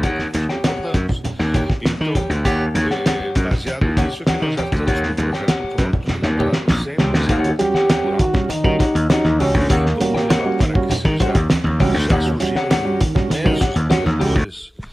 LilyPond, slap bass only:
\new Staff \with { instrumentName = "Slap bass" } { \clef bass \time 4/4 \key ees \mixolydian \tempo 4 = 100 ees,8 ees,16 r8. fis,16 r8 ees,8 r8 ees16 r16 d,16 | ees,8 ees,16 r8. fis,16 r8 ees,8 r8 ees16 r16 d,16 | ees,8 ees,16 r8. fis,16 r8 ees,8 r16 bes,,16 r16 des,16 d,16 | ees,8 r4. r16 ees16 r16 ees,16 r16 ees,16 des,16 d,16 |
ees,8 r4. r16 ees16 r16 ees,16 r16 ees,16 des,16 d,16 | ees,8 r4. r16 ees16 r16 ees,16 r16 ees,16 des,16 d,16 | }